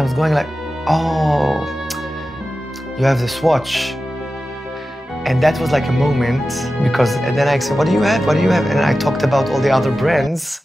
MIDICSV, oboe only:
0, 0, Header, 1, 2, 480
1, 0, Start_track
1, 0, Tempo, 859599
1, 849, Tempo, 887574
1, 1330, Time_signature, 6, 3, 24, 8
1, 3249, Tempo, 843882
1, 5702, End_track
2, 0, Start_track
2, 0, Title_t, "Oboe"
2, 0, Program_c, 0, 68
2, 0, Note_on_c, 0, 70, 90
2, 126, Note_on_c, 0, 71, 98
2, 134, Note_off_c, 0, 70, 0
2, 606, Note_on_c, 0, 73, 118
2, 615, Note_off_c, 0, 71, 0
2, 1329, Note_on_c, 0, 72, 81
2, 1337, Note_off_c, 0, 73, 0
2, 2049, Note_off_c, 0, 72, 0
2, 2052, Note_on_c, 0, 64, 84
2, 2776, Note_on_c, 0, 66, 109
2, 2784, Note_off_c, 0, 64, 0
2, 3490, Note_on_c, 0, 68, 110
2, 3499, Note_off_c, 0, 66, 0
2, 4124, Note_off_c, 0, 68, 0
2, 4221, Note_on_c, 0, 70, 112
2, 4928, Note_on_c, 0, 63, 102
2, 4937, Note_off_c, 0, 70, 0
2, 5643, Note_on_c, 0, 65, 106
2, 5652, Note_off_c, 0, 63, 0
2, 5702, Note_off_c, 0, 65, 0
2, 5702, End_track
0, 0, End_of_file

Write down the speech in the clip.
I was going like, oh, you have this watch. And that was like a moment because and then I said, What do you have? What do you have? And I talked about all the other brands